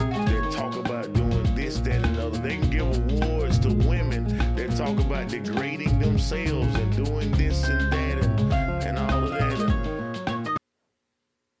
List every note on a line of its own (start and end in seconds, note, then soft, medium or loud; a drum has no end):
0.00 0.14 C3 loud
0.11 0.19 F#4 medium
0.11 open hi-hat soft
0.11 cabasa soft
0.15 0.26 G#3 loud
0.15 0.27 G#4 medium
0.21 cabasa soft
0.26 0.43 A#2 medium
0.26 1.99 C#5 loud
0.26 kick loud
0.26 open hi-hat medium
0.26 cabasa soft
0.36 cabasa soft
0.43 0.56 D#3 loud
0.43 open hi-hat soft
0.57 0.73 A#2 medium
0.57 cabasa medium
0.72 0.85 F#3 medium
0.72 open hi-hat soft
0.72 cabasa soft
0.86 1.01 A#2 loud
0.86 cross-stick medium
0.86 open hi-hat medium
0.86 cabasa soft
1.02 1.14 D#3 medium
1.02 cabasa soft
1.15 1.27 D#2 loud
1.15 1.31 A#2 loud
1.15 kick loud
1.15 low conga medium
1.15 cabasa medium
1.31 1.41 D#2 medium
1.31 1.44 F#3 loud
1.31 open hi-hat soft
1.31 low conga medium
1.31 cabasa soft
1.44 1.59 A#2 medium
1.44 kick loud
1.44 open hi-hat medium
1.44 cabasa soft
1.61 1.73 D#3 loud
1.61 open hi-hat soft
1.74 1.87 A#1 medium
1.74 1.90 A#2 medium
1.74 cabasa medium
1.90 2.02 F#3 medium
1.90 open hi-hat soft
1.90 low conga medium
1.90 cabasa soft
1.94 open hi-hat soft
1.99 open hi-hat soft
2.04 2.57 D#2 medium
2.04 2.19 A#2 loud
2.04 cross-stick loud
2.04 open hi-hat medium
2.04 cabasa medium
2.09 open hi-hat soft
2.14 open hi-hat soft
2.20 2.32 D#3 medium
2.20 open hi-hat soft
2.20 cabasa soft
2.33 2.49 A#2 loud
2.33 cabasa medium
2.49 2.61 F#3 loud
2.49 open hi-hat soft
2.49 cabasa soft
2.62 3.45 A#1 loud
2.62 2.77 A#2 medium
2.62 kick loud
2.62 open hi-hat medium
2.62 cabasa soft
2.79 2.90 F3 medium
2.79 open hi-hat soft
2.91 3.07 A#2 medium
2.91 cabasa medium
3.08 3.20 G#3 medium
3.08 open hi-hat soft
3.16 cabasa soft
3.21 3.36 A#2 loud
3.21 cross-stick medium
3.21 open hi-hat soft
3.21 cabasa soft
3.38 3.50 F3 medium
3.38 cabasa soft
3.50 3.67 F1 loud
3.50 3.66 A#2 loud
3.50 low conga medium
3.50 cabasa medium
3.67 4.33 A#1 medium
3.67 3.79 G#3 loud
3.67 cabasa soft
3.80 3.95 A#2 medium
3.80 kick loud
3.80 open hi-hat medium
3.80 cabasa soft
3.96 4.08 F3 loud
4.09 4.25 A#2 medium
4.09 cabasa medium
4.26 4.37 G#3 medium
4.26 cabasa soft
4.38 4.51 A#1 loud
4.38 4.54 A#2 loud
4.38 cross-stick loud
4.38 open hi-hat medium
4.38 cabasa soft
4.55 4.67 F3 medium
4.55 open hi-hat soft
4.55 cabasa soft
4.68 4.84 A#2 loud
4.68 low conga medium
4.68 cabasa medium
4.85 4.96 G#3 loud
4.85 open hi-hat soft
4.85 cabasa soft
4.98 5.13 C#3 medium
4.98 kick loud
4.98 open hi-hat medium
4.98 cabasa soft
5.14 5.26 F#3 medium
5.14 open hi-hat soft
5.27 5.43 C#3 medium
5.27 cabasa medium
5.44 5.55 G#3 medium
5.44 open hi-hat soft
5.44 cabasa soft
5.53 open hi-hat soft
5.57 5.72 C#3 loud
5.57 cross-stick medium
5.57 open hi-hat medium
5.57 cabasa soft
5.63 open hi-hat soft
5.74 5.85 F#3 medium
5.74 cabasa soft
5.83 5.98 G#1 loud
5.83 6.02 C#3 loud
5.83 kick loud
5.83 low conga medium
5.83 cabasa soft
5.87 cabasa medium
5.93 cabasa soft
6.02 6.12 G#1 medium
6.02 6.15 G#3 loud
6.02 open hi-hat soft
6.02 low conga medium
6.02 cabasa soft
6.15 6.31 C#3 medium
6.15 kick loud
6.15 cabasa soft
6.33 6.44 F#3 loud
6.33 open hi-hat soft
6.45 6.68 C#2 medium
6.45 6.60 D#3 loud
6.45 cabasa medium
6.62 6.73 C#3 loud
6.62 low conga medium
6.62 cabasa soft
6.74 7.27 G#1 medium
6.74 6.89 F#3 medium
6.74 cross-stick loud
6.74 open hi-hat medium
6.74 cabasa soft
6.92 7.03 G#3 medium
6.92 open hi-hat soft
6.92 cabasa soft
7.04 7.19 C#3 medium
7.04 cabasa medium
7.20 7.32 G#3 medium
7.20 open hi-hat soft
7.20 cabasa soft
7.33 8.16 C#2 loud
7.33 7.48 C3 medium
7.33 kick loud
7.33 open hi-hat medium
7.33 cabasa soft
7.50 7.61 F3 loud
7.50 open hi-hat soft
7.63 7.79 C3 medium
7.63 7.93 C5 medium
7.63 cabasa medium
7.79 7.91 G#3 medium
7.79 open hi-hat soft
7.79 cabasa soft
7.91 8.07 C3 loud
7.91 8.53 C#5 loud
7.91 cross-stick medium
7.91 open hi-hat medium
7.91 cabasa soft
8.08 8.20 F3 medium
8.08 cabasa soft
8.21 8.39 G#1 loud
8.21 8.37 C3 medium
8.21 low conga medium
8.21 cabasa medium
8.37 9.04 C#2 medium
8.37 8.50 G#3 loud
8.37 open hi-hat soft
8.37 cabasa soft
8.50 8.66 C3 medium
8.50 9.12 F5 loud
8.50 kick loud
8.50 open hi-hat medium
8.50 cabasa soft
8.68 8.79 F3 loud
8.80 8.96 C3 medium
8.80 cabasa medium
8.96 9.08 G#3 medium
8.96 open hi-hat soft
8.96 cabasa soft
9.09 9.21 C#2 loud
9.09 9.25 C3 loud
9.09 9.35 D#5 medium
9.09 cross-stick loud
9.09 open hi-hat medium
9.09 cabasa soft
9.26 9.38 F3 medium
9.26 open hi-hat soft
9.26 cabasa soft
9.32 9.41 F5 medium
9.39 9.55 C3 loud
9.39 9.50 D#5 medium
9.39 low conga medium
9.39 cabasa soft
9.50 9.60 C#5 medium
9.50 cabasa medium
9.55 9.68 G#3 medium
9.55 open hi-hat soft
9.55 cabasa soft
9.59 9.68 D#5 medium
9.59 cabasa medium
9.68 9.83 A#2 medium
9.68 10.27 C#5 loud
9.68 kick loud
9.68 open hi-hat medium
9.68 cabasa soft
9.84 9.97 D#3 loud
9.84 open hi-hat soft
9.99 10.14 A#2 medium
10.14 10.26 F#3 medium
10.14 open hi-hat soft
10.14 cabasa soft
10.27 10.42 A#2 loud
10.27 10.33 C#5 medium
10.27 cross-stick medium
10.27 open hi-hat medium
10.27 cabasa soft
10.44 10.56 D#3 medium
10.44 10.58 D#5 loud
10.44 cabasa soft